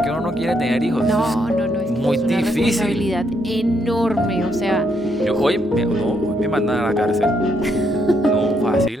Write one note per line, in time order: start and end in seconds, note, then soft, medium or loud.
0.00 0.99 A#1 soft
0.00 0.11 A#2 soft
0.00 0.28 A#3 soft
0.00 0.84 C#4 soft
0.00 0.51 F5 medium
0.00 0.48 F#5 medium
0.17 0.35 G#3 soft
0.33 0.61 A#3 soft
0.48 0.78 A#2 soft
0.48 0.75 F#5 medium
0.67 0.95 A#3 soft
0.84 1.01 C#4 soft
1.00 2.53 D#2 soft
1.00 1.52 D#5 medium
1.19 1.46 D#4 soft
1.34 1.63 A#2 soft
1.50 1.79 A#3 soft
1.50 2.03 C#5 medium
1.70 1.87 G#3 soft
1.88 2.15 A#3 soft
2.04 2.33 A#2 soft
2.04 2.58 C5 medium
2.23 2.51 A#3 soft
2.41 2.58 D#4 soft
2.58 4.15 A#1 soft
2.58 3.92 A#4 soft
2.78 3.06 C#4 soft
2.95 3.24 F2 soft
3.15 3.43 A#3 soft
3.32 3.49 G#3 soft
3.50 3.77 A#3 soft
3.66 3.94 F2 soft
3.83 4.11 A#3 soft
4.03 4.19 C#4 soft
4.17 4.35 A#1 soft
4.17 4.69 F5 medium
4.36 4.51 G#3 soft
4.36 4.52 D#4 soft
4.36 4.51 F4 soft
4.54 4.69 G#3 soft
4.54 4.69 D#4 soft
4.54 4.69 F4 soft
4.69 4.85 G#3 soft
4.69 4.85 D#4 soft
4.69 4.86 F4 soft
4.69 5.20 D#5 medium
4.87 5.02 G#3 soft
4.87 5.02 D#4 soft
4.87 5.03 F4 soft
5.04 5.19 G#3 soft
5.04 5.19 D#4 soft
5.04 5.20 F4 soft
5.20 5.36 G#3 soft
5.20 5.36 D#4 soft
5.20 5.36 F4 soft
5.20 5.71 C5 medium
5.38 5.53 G#3 soft
5.38 5.53 D#4 soft
5.38 5.53 F4 soft
5.56 5.71 G#3 soft
5.56 5.71 D#4 soft
5.56 5.71 F4 soft
5.71 5.88 A#1 soft
5.71 6.98 A#4 medium
5.90 6.05 G#3 soft
5.90 6.05 D#4 soft
5.90 6.05 G#4 soft
6.06 6.21 G#3 soft
6.06 6.21 D#4 soft
6.06 6.21 G#4 soft
6.23 6.37 G#3 soft
6.23 6.37 D#4 soft
6.23 6.38 G#4 soft
6.39 6.54 G#3 soft
6.39 6.54 D#4 soft
6.39 6.54 G#4 soft
6.56 6.71 G#3 soft
6.56 6.71 D#4 soft
6.56 6.71 G#4 soft
6.72 6.87 G#3 soft
6.72 6.87 D#4 soft
6.72 6.88 G#4 soft
6.89 7.04 G#3 soft
6.89 7.04 D#4 soft
6.89 7.05 G#4 soft
6.96 7.22 F#5 medium
7.07 7.22 G#3 soft
7.07 7.22 D#4 soft
7.07 7.22 G#4 soft
7.23 7.40 A#1 soft
7.23 8.24 F5 medium
7.40 7.56 G#3 soft
7.40 7.55 C#4 soft
7.40 7.56 F#4 soft
7.59 7.73 G#3 soft
7.59 7.73 C#4 soft
7.59 7.73 F#4 soft
7.75 7.90 G#3 soft
7.75 7.90 C#4 soft
7.75 7.90 F#4 soft
7.93 8.06 G#3 soft
7.93 8.07 C#4 soft
7.93 8.08 F#4 soft
8.08 8.23 G#3 soft
8.08 8.23 C#4 soft
8.08 8.24 F#4 soft
8.25 8.40 G#3 soft
8.25 8.40 C#4 soft
8.25 8.41 F#4 soft
8.25 8.74 D#5 medium
8.42 8.57 G#3 soft
8.42 8.57 C#4 soft
8.42 8.58 F#4 soft
8.60 8.74 G#3 soft
8.60 8.74 C#4 soft
8.60 8.74 F#4 soft
8.74 8.88 A#1 medium
8.74 8.88 C#5 medium